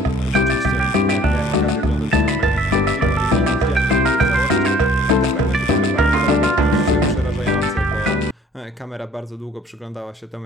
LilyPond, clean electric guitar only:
\new Staff \with { instrumentName = "Clean electric guitar" } { \time 4/4 \key g \major \tempo 4 = 202 r4 g''8 d''8 g'8 g'8 g'8 g'8 | d'2 r4 a''8 b''8 | a''8 e''8 d''8 e''8 d''8 a'8 g'8 g'8 | r8 g''8 c''8 bes'8 g''8 c''8 bes'8 c''8~ |
c''4. r4 d''4. | bes'8 f'8 d'8 f'8 d'2 | r4 g'8 a'8 g'4 b'4 | }